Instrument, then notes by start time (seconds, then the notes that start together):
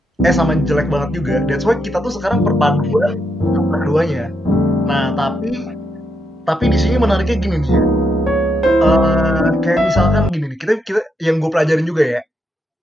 grand piano
0.19 C2 C3 E3 B3
1.27 D3 G3 C4
2.31 G2 D3
2.39 F3 A#3
3.40 F#2 E3 A#3
3.46 C4
4.45 F2 D3 G3
4.51 A3
6.61 D2 D3 F3 C4
7.69 C#2 C#3 F3 A#3 B3
7.74 D#4
8.26 C#5
8.63 E4 C5
8.85 C2
9.39 E3 B3 C4 D4
9.77 E5
9.95 G1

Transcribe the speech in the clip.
eh sama jelek banget juga. That's why kita tuh sekarang perpaduan antara keduanya. Nah, tapi tapi di sini menariknya gini nih ya. Eh kayak misalkan gini nih, kita kita yang gue pelajarin juga ya.